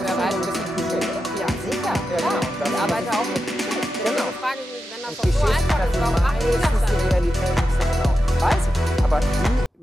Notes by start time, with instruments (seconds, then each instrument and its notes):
Already playing: analog synth pad E3 B3 F#4, felt piano F#3 B3 E4 F#4, supersaw synth E4 F#4 D5, riser
0.08 digital synth lead D5, snare, closed hi-hat, tambourine
0.19 supersaw synth E4 F#4 B4, tambourine
0.31 supersaw synth E4 F#4 E5, open hi-hat
0.43 closed hi-hat, tambourine
0.54 supersaw synth E4 F#4 D5, digital synth lead E5, snare, closed hi-hat, tambourine
0.66 closed hi-hat, tambourine
0.77 felt piano F#3 B3 E4 F#4, supersaw synth E4 F#4 B4, open hi-hat
0.90 closed hi-hat, tambourine
1.01 supersaw synth E4 F#4 D5, digital synth lead E5, snare, closed hi-hat, tambourine
1.13 tambourine
1.25 supersaw synth E4 F#4 B4, digital synth lead B4, open hi-hat, high woodblock
1.37 closed hi-hat, tambourine
1.47 felt piano G2 G3 B3 D4 F#4, analog synth pad G3 B4, supersaw synth G3 B3 D4 F#4 B4, kick, snare, closed hi-hat, tambourine
1.60 tambourine
1.72 supersaw synth G3 B3 D4 F#4 D5, snare, open hi-hat
1.83 closed hi-hat, tambourine, high woodblock
1.95 digital synth lead B4, kick, snare, closed hi-hat, tambourine
2.07 supersaw synth G3 B3 D4 F#4 B4, tambourine
2.19 supersaw synth G3 B3 D4 F#4 E5, snare, open hi-hat
2.30 closed hi-hat, tambourine
2.42 supersaw synth G3 B3 D4 F#4, digital synth lead D5, kick, snare, closed hi-hat, tambourine
2.54 closed hi-hat, tambourine
2.64 felt piano G2 G3 B3 D4 F#4, supersaw synth G3 B3 D4 F#4 B4, snare, open hi-hat
2.77 closed hi-hat, tambourine
2.89 supersaw synth G3 B3 D4 F#4 D5, digital synth lead D5, kick, snare, closed hi-hat, tambourine
3.01 tambourine
3.12 supersaw synth G3 B3 D4 F#4 B4, digital synth lead B4, snare, open hi-hat, high woodblock
3.24 closed hi-hat, tambourine
3.35 felt piano G2 G3 B3 D4 F#4, supersaw synth G3 D4 F#4, kick, snare, closed hi-hat, tambourine
3.48 snare, tambourine
3.59 supersaw synth G3 B3 D4 F#4 D5, snare, open hi-hat
3.71 snare, closed hi-hat, tambourine, high woodblock
3.83 digital synth lead D5, kick, snare, closed hi-hat, tambourine
3.94 supersaw synth G3 B3 D4 F#4 B4, snare
4.06 supersaw synth G3 B3 D4 F#4 E5, snare, open hi-hat
4.18 snare, closed hi-hat, tambourine
5.23 analog synth bass E1, supersaw synth E4 F#4 B4, analog synth pad B4 F#5 E6, grand piano B4, kick, closed hi-hat, crash, tambourine, sub drop
5.35 tambourine
5.47 analog synth bass E1, supersaw synth E4 F#4 D5, grand piano D5, open hi-hat
5.59 closed hi-hat, tambourine
5.70 kick, clap, closed hi-hat, tambourine
5.82 analog synth bass E1, supersaw synth E4 F#4 B4, grand piano B4, tambourine
5.94 analog synth bass E1, supersaw synth E4 F#4 E5, grand piano E5, open hi-hat
6.05 closed hi-hat, tambourine
6.17 analog synth bass E1, supersaw synth E4 F#4 D5, grand piano D5, kick, closed hi-hat, tambourine
6.29 closed hi-hat, tambourine, high woodblock
6.40 analog synth bass E1, supersaw synth E4 F#4 B4, grand piano B4, open hi-hat
6.52 closed hi-hat, tambourine
6.64 analog synth bass E1, supersaw synth E4 F#4 D5, grand piano D5, kick, clap, closed hi-hat, tambourine
6.76 tambourine, high woodblock
6.87 analog synth bass E1, supersaw synth E4 F#4 B4, grand piano B4, open hi-hat
6.99 closed hi-hat, tambourine
7.11 analog synth bass E1, supersaw synth E4 F#4 B4, grand piano B4, kick, closed hi-hat, tambourine
7.23 tambourine
7.34 analog synth bass E1, supersaw synth E4 F#4 D5, grand piano D5, open hi-hat
7.46 closed hi-hat, tambourine
7.58 kick, clap, closed hi-hat, tambourine
7.69 analog synth bass E1, supersaw synth E4 F#4 B4, grand piano B4, tambourine
7.81 analog synth bass E1, supersaw synth E4 F#4 E5, grand piano E5, clap, open hi-hat
7.93 closed hi-hat, tambourine
8.04 analog synth bass E1, supersaw synth E4 F#4 D5, grand piano D5, kick, closed hi-hat, tambourine
8.16 closed hi-hat, tambourine
8.28 analog synth bass E1, supersaw synth E4 F#4 B4, grand piano B4, open hi-hat, high woodblock
8.40 closed hi-hat, tambourine
8.51 analog synth bass E2, supersaw synth E4 F#4 D5, grand piano D5, kick, clap, closed hi-hat, tambourine
8.63 tambourine
8.75 analog synth bass E2, supersaw synth E4 F#4 B4, grand piano B4, open hi-hat
8.87 closed hi-hat, tambourine
8.98 analog synth bass G1, supersaw synth G3 B3 D4 F#4 B4, grand piano B4, analog synth pad F#5 F#6, kick, closed hi-hat, tambourine
9.10 tambourine
9.22 analog synth bass G1, supersaw synth G3 B3 D4 F#4 D5, grand piano D5, open hi-hat
9.33 closed hi-hat, tambourine
9.45 kick, clap, closed hi-hat, tambourine
9.57 analog synth bass G1, supersaw synth G3 B3 D4 F#4 B4, grand piano B4, tambourine